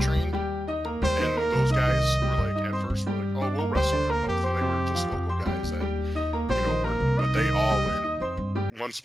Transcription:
Already playing: upright bass C2
0.00 grand piano G3 G4 G5
0.16 upright bass D#2
0.33 grand piano G3 G4 G5
0.67 grand piano D#4 D#5 D#6
0.85 grand piano A#3 A#4 A#5
1.02 upright bass D#2, grand piano G3 G4 G5, trumpet C5
1.19 grand piano D#3 D#4 D#5
1.37 grand piano A#3 A#4 A#5, trumpet A#4
1.53 upright bass C2
1.70 grand piano D#4 D#5 D#6, trumpet D#5
1.87 grand piano D#3 D#4 D#5
2.22 grand piano G3 G4 G5
2.38 upright bass G2
2.55 grand piano D#4 D#5 D#6
2.72 grand piano C4 C5 C6
2.90 upright bass G2
3.06 grand piano G3 G4 G5
3.41 grand piano D4 D5 D6
3.58 grand piano A#3 A#4 A#5
3.75 upright bass D2, grand piano G3 G4 G5, trumpet C5
3.92 grand piano D3 D4 D5
4.09 grand piano A#3 A#4 A#5, trumpet A#4
4.26 upright bass F2, trumpet G4
4.43 grand piano C4 C5 C6, trumpet G4
4.61 grand piano C3 C4 C5
4.95 grand piano F3 F4 F5
5.12 upright bass F2
5.29 grand piano C4 C5 C6
5.46 upright bass F2, grand piano G3 G4 G5
5.63 upright bass D#2
5.80 grand piano G3 G4 G5
6.15 grand piano D#4 D#5 D#6
6.33 grand piano A#3 A#4 A#5
6.49 upright bass A#1, grand piano G3 G4 G5, trumpet C5
6.66 grand piano D#3 D#4 D#5
6.84 grand piano A#3 A#4 A#5, trumpet A#4
7.00 upright bass C2
7.18 grand piano D#4 D#5 D#6, trumpet D#5
7.35 grand piano D#3 D#4 D#5
7.70 grand piano G3 G4 G5
7.86 upright bass D#2
8.04 grand piano D#4 D#5 D#6
8.20 upright bass F2, grand piano C4 C5 C6
8.37 upright bass G2
8.55 grand piano G3 G4 G5

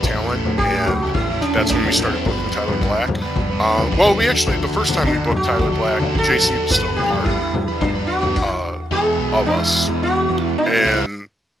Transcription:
0.02 picked electric bass A1, overdriven electric guitar A2 A3 C#4 E4 A4, kick, floor tom
0.31 overdriven electric guitar A3 C#4 E4 A4
0.45 picked electric bass A2, floor tom
0.58 overdriven electric guitar A2 A3 C#4 E4, sitar G4, kick
0.63 overdriven electric guitar A4
0.74 overdriven electric guitar E4 A4
0.78 overdriven electric guitar C#4
0.86 picked electric bass C#2, sitar F#4, muted overdriven electric guitar stroke, floor tom, mid tom
1.03 overdriven electric guitar C#4 E4 A4
1.14 picked electric bass A1, sitar E4, kick, floor tom
1.30 overdriven electric guitar C#4 E4 A4
1.41 sitar C#4
1.56 picked electric bass A2, overdriven electric guitar A4, floor tom
1.60 overdriven electric guitar C#4 E4
1.70 overdriven electric guitar A2 A3 C#4, sitar C#4, kick
1.75 overdriven electric guitar E4 A4
1.85 overdriven electric guitar E4 A4, floor tom
1.89 overdriven electric guitar C#4
1.97 picked electric bass A1, overdriven electric guitar A3 C#4, sitar B3
2.02 overdriven electric guitar E4 A4
2.13 overdriven electric guitar C#4 E4 A4
2.26 picked electric bass G1, overdriven electric guitar G3 B3 D4 B4, kick, floor tom
2.55 overdriven electric guitar G3 B3 D4 B4
2.68 picked electric bass G2, floor tom
2.81 overdriven electric guitar G3 B3 D4 B4, kick
2.95 overdriven electric guitar B3 D4 B4
3.08 picked electric bass G2, muted overdriven electric guitar stroke, floor tom, mid tom
3.22 overdriven electric guitar B3 D4 B4
3.36 picked electric bass G2, kick, floor tom
3.50 overdriven electric guitar B3 D4 B4
3.78 picked electric bass C#2, overdriven electric guitar B3 D4 B4, floor tom
3.92 overdriven electric guitar G3 B3 D4 B4, kick
4.05 overdriven electric guitar B3 D4 B4, floor tom
4.20 picked electric bass D2, overdriven electric guitar D3 D4 F#4 A4
4.34 overdriven electric guitar D4 F#4 A4
4.47 picked electric bass D2, overdriven electric guitar D3 D4 F#4, kick, floor tom
4.51 overdriven electric guitar A4
4.78 overdriven electric guitar D3 D4 F#4 A4
4.88 picked electric bass D3, floor tom
5.03 overdriven electric guitar D3 D4 F#4 A4, sitar D4, kick
5.18 overdriven electric guitar D4 F#4 A4
5.30 picked electric bass F#2, muted overdriven electric guitar stroke, floor tom, mid tom
5.36 sitar F#4
5.45 overdriven electric guitar D4 F#4 A4
5.59 picked electric bass D2, kick, floor tom
5.72 overdriven electric guitar D4 F#4 A4
5.99 picked electric bass D3, overdriven electric guitar F#4 A4, floor tom
6.04 overdriven electric guitar D4
6.14 overdriven electric guitar D3 D4 F#4, kick
6.18 overdriven electric guitar A4, sitar A4
6.29 overdriven electric guitar D4 F#4 A4, floor tom
6.41 picked electric bass A1, overdriven electric guitar D3 D4 F#4
6.46 overdriven electric guitar A4
6.56 overdriven electric guitar D4 F#4 A4
6.70 picked electric bass G1, overdriven electric guitar G3 B3 D4 B4, sitar B4, kick, floor tom
6.96 overdriven electric guitar G3 B3 D4, sitar G4, floor tom
7.01 overdriven electric guitar B4
7.12 picked electric bass G2, floor tom
7.24 overdriven electric guitar G3 D4, sitar E4, kick
7.29 overdriven electric guitar B3 B4
7.41 overdriven electric guitar B3 D4 B4
7.53 picked electric bass G2, muted overdriven electric guitar stroke, floor tom
7.68 overdriven electric guitar B3 D4 B4
7.81 picked electric bass G2, sitar D4, kick, floor tom
7.95 overdriven electric guitar B3 D4 B4
8.07 sitar F#4
8.21 picked electric bass G2, overdriven electric guitar B3 D4 B4, floor tom
8.36 kick, crash
8.48 sitar E4
8.91 picked electric bass E2, overdriven electric guitar E2 B2 E3 G#3 B3, sitar G#4
8.95 overdriven electric guitar E4
9.18 picked electric bass B1
9.46 picked electric bass E2, sitar E4
9.88 picked electric bass E2
10.03 sitar F#4
10.30 picked electric bass E2
10.43 sitar E4
10.58 sitar E4
10.84 picked electric bass C2, overdriven electric guitar C3 E3 G3 C4 E4

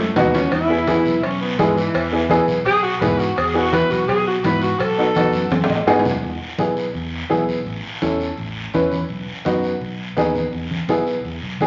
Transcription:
Already playing: saxophone section A3
0.16 fingered electric bass D#2, upright piano B3 D#4 F#4, cowbell, high conga, low conga, low timbale, short guiro
0.34 saxophone section C#4, low timbale, short guiro
0.52 fingered electric bass E2, saxophone section E4, cowbell, high conga, long guiro
0.69 upright piano B3 E4 G#4
0.87 upright piano B3 E4 G#4, cowbell, high conga, short guiro
1.06 fingered electric bass B1, short guiro
1.23 fingered electric bass B1, saxophone section C#4, cowbell, high conga, long guiro
1.41 saxophone section B3
1.59 fingered electric bass G#2, saxophone section G#3, upright piano B3 E4 G#4, cowbell, high conga, short guiro
1.76 saxophone section E3, short guiro
1.94 fingered electric bass E2, cowbell, high conga, long guiro
2.12 upright piano B3 E4 G#4
2.29 upright piano B3 E4 G#4, cowbell, high conga, short guiro
2.48 fingered electric bass B1, short guiro
2.66 fingered electric bass B1, saxophone section G#4, cowbell, high conga, long guiro
2.83 saxophone section F#4
3.00 fingered electric bass G#2, upright piano B3 E4 G#4, saxophone section B4, cowbell, high conga, low conga, short guiro
3.18 saxophone section F#4, short guiro
3.37 fingered electric bass E2, saxophone section G#4, cowbell, high conga, long guiro
3.54 upright piano B3 E4 G#4, saxophone section F#4
3.72 upright piano B3 E4 B4, saxophone section B4, cowbell, high conga, short guiro
3.91 fingered electric bass B1, saxophone section F#4, short guiro
4.08 fingered electric bass B1, saxophone section G#4, cowbell, high conga, long guiro
4.28 saxophone section F#4
4.44 fingered electric bass G#2, upright piano B3 E4 B4, saxophone section B4, cowbell, high conga, short guiro
4.62 saxophone section F#4, short guiro
4.79 fingered electric bass B1, saxophone section A4, cowbell, high conga, long guiro
4.98 upright piano B3 D#4 F#4
5.15 upright piano B3 D#4 F#4, cowbell, high conga, short guiro
5.33 fingered electric bass F#2, short guiro
5.50 fingered electric bass F#2, cowbell, high conga, high timbale, long guiro
5.64 high timbale
5.68 fingered electric bass A2, upright piano D#5, high conga
5.75 high timbale
5.86 fingered electric bass G#2, upright piano B3 D#4 G#4 F#5, cowbell, low timbale, short guiro
5.99 low timbale
6.04 fingered electric bass F#2, low conga, short guiro
6.11 low timbale
6.23 fingered electric bass E2, high conga, long guiro
6.58 fingered electric bass B1, upright piano B3 E4 G#4, high conga, short guiro
6.77 short guiro
6.94 fingered electric bass E2, high conga, long guiro
7.30 fingered electric bass B1, upright piano B3 E4 G#4, high conga, short guiro
7.49 short guiro
7.66 fingered electric bass A1, high conga, long guiro
8.02 fingered electric bass E2, upright piano C#4 E4 A4, high conga, short guiro
8.20 short guiro
8.38 fingered electric bass A1, high conga, long guiro
8.74 fingered electric bass E2, upright piano C#4 E4 B4, high conga, short guiro
8.92 high conga, short guiro
9.09 fingered electric bass B1, high conga, long guiro
9.45 fingered electric bass F#2, upright piano B3 D#4 F#4, high conga, short guiro
9.63 short guiro
9.81 fingered electric bass B1, high conga, long guiro
10.17 fingered electric bass D#2, upright piano B3 D#4 G#4, high conga, short guiro
10.35 high conga, short guiro
10.53 fingered electric bass E2, high conga, long guiro
10.71 high conga
10.88 fingered electric bass B1, upright piano B3 E4 G#4, high conga, short guiro
11.07 short guiro
11.25 fingered electric bass E2, high conga, long guiro
11.42 fingered electric bass B1
11.60 fingered electric bass C#2, upright piano B3 E4 G#4, high conga, short guiro

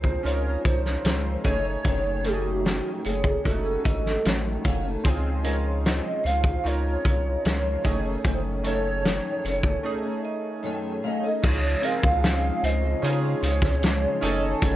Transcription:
Already playing: analog synth bass C#2, synth keys C4 D#4 F4 G#4 A#4, soft synth lead C5, vibraphone C5
0.04 nylon-string guitar F3 G#3 C4, kick
0.23 analog synth bass C#2, synth keys C#4 D#4 F4 A#4, soft synth lead C#5, closed hi-hat
0.46 nylon-string guitar F3 G#3
0.65 analog synth bass C2, soft synth lead C5, vibraphone C#5, kick, closed hi-hat
0.85 snare
1.04 analog synth bass C#2, nylon-string guitar C#3 F3 G#3 C4, snare, closed hi-hat
1.44 analog synth bass F#1, nylon-string guitar F#2 D#3 A3 C#4, synth keys A3 C#4 D#4 G#4, soft synth lead C#5, vibraphone D#5, kick, closed hi-hat
1.64 nylon-string guitar D#3 A3 C#4
1.84 analog synth bass F#1, nylon-string guitar F#2 D#3 A3 C#4, kick, closed hi-hat
2.24 nylon-string guitar F#2 D#3 A3 C#4, synth keys A3 C#4 D#4 G4, soft synth lead F#4, vibraphone A4, closed hi-hat
2.33 synth keys G#4
2.65 nylon-string guitar F#2 D#3 A3 C#4, snare, closed hi-hat
3.04 analog synth bass F#1, nylon-string guitar F#2 D#3 A3 C#4, soft synth lead G#4, vibraphone C#5, closed hi-hat
3.24 nylon-string guitar A3 C#4, kick
3.28 nylon-string guitar D#3
3.44 analog synth bass F#1, synth keys G#3 C#4 D#4 F#4, soft synth lead A4, kick, closed hi-hat
3.51 synth keys A3
3.64 nylon-string guitar D#3 A3 C#4
3.85 analog synth bass G#1, vibraphone D#5, kick, closed hi-hat
4.06 snare
4.25 analog synth bass A1, nylon-string guitar F#2 D#3 A3 C#4, snare, closed hi-hat
4.64 analog synth bass F#1, nylon-string guitar F#2 D#3 A3 C#4, vibraphone F5, kick, closed hi-hat
4.84 nylon-string guitar D#3 A3 C#4
5.04 analog synth bass C#2, nylon-string guitar C#3 F3 G#3 C4, synth keys C4 D#4 F4 G#4, kick, closed hi-hat
5.44 nylon-string guitar C#3 F3 G#3, synth keys C#4 D#4 F4 G#4, vibraphone A#4, soft synth lead C#5, closed hi-hat
5.84 nylon-string guitar C#3 F3 G#3 C4, soft synth lead D#5, snare, closed hi-hat
6.24 analog synth bass C#2, nylon-string guitar C#3 F3 G#3 C4, vibraphone C5, soft synth lead F5, closed hi-hat
6.44 nylon-string guitar F3 G#3 C4, kick
6.64 analog synth bass C#2, synth keys C#4 D#4 F4 A#4, soft synth lead C#5, closed hi-hat
6.86 nylon-string guitar F3 G#3
7.05 analog synth bass C2, vibraphone C#5, kick, closed hi-hat
7.45 analog synth bass C#2, nylon-string guitar C#3 F3 G#3, soft synth lead C#5, snare, closed hi-hat
7.84 analog synth bass F#1, nylon-string guitar F#2 D#3 A3 C#4, synth keys A3 C#4 D#4 G#4, vibraphone D#5, kick, closed hi-hat
8.04 nylon-string guitar D#3 A3 C#4
8.24 analog synth bass F#1, nylon-string guitar F#2 D#3 A3 C#4, soft synth lead C5, kick, closed hi-hat
8.64 nylon-string guitar F#2 D#3 A3 C#4, synth keys A3 C#4 D#4 A4, vibraphone A4, soft synth lead C#5, closed hi-hat
9.04 nylon-string guitar F#2 D#3 A3 C#4, snare, closed hi-hat
9.44 analog synth bass F#1, nylon-string guitar F#2 D#3 A3 C#4, vibraphone C#5, closed hi-hat
9.63 nylon-string guitar D#3 A3 C#4, kick
9.83 synth keys A3 C#4 D#4 G#4
10.03 nylon-string guitar D#3 A3 C#4
10.25 vibraphone D#5
10.63 nylon-string guitar F#2 D#3 A3 C#4
11.02 nylon-string guitar F#2 D#3 A3 C#4, soft synth lead D#5, vibraphone F5
11.23 nylon-string guitar D#3 A3 C#4
11.42 analog synth bass C#2, nylon-string guitar C#3 F3 G#3, analog synth pad C#3 G#3 F4, synth keys C#4 D#4 F4 G#4, soft synth lead C#5, kick, crash
11.82 synth keys C4 D#4 F4 G#4, vibraphone A#4, soft synth lead F5, closed hi-hat
12.02 analog synth bass C#2, nylon-string guitar F3 G#3 C4, kick
12.23 nylon-string guitar C#3 F3 G#3 C4, snare, closed hi-hat
12.63 analog synth bass C#2, vibraphone C5, soft synth lead D#5, closed hi-hat
12.81 nylon-string guitar F3 G#3 C4
13.02 analog synth bass C#3, synth keys C#4 D#4 F4 G#4, soft synth lead C#5, closed hi-hat
13.21 nylon-string guitar F3 G#3 C4
13.41 analog synth bass C#2, nylon-string guitar C#3 F3 G#3 C4, vibraphone C#5, closed hi-hat
13.62 nylon-string guitar F3 G#3 C4, kick, snare
13.82 nylon-string guitar C#3 F3 G#3, snare, closed hi-hat
14.21 analog synth bass F#1, nylon-string guitar F#2 D#3 A3 C#4, analog synth pad D#3 A3 C#4 F#4, synth keys C#4 D#4 G#4 A4, vibraphone D#5, closed hi-hat
14.41 nylon-string guitar D#3 A3 C#4
14.61 analog synth bass F#1, nylon-string guitar F#2 D#3 A3 C#4, soft synth lead C#5, kick, closed hi-hat

